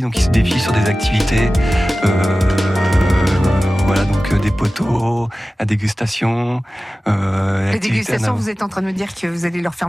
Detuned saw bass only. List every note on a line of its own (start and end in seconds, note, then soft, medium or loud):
0.17 0.67 F2 loud
0.69 0.84 F2 medium
1.20 1.88 F1 medium
2.06 2.22 F2 medium
2.93 3.43 C2 loud
3.44 3.60 C2 medium
3.96 4.64 G1 medium
4.82 4.98 C2 medium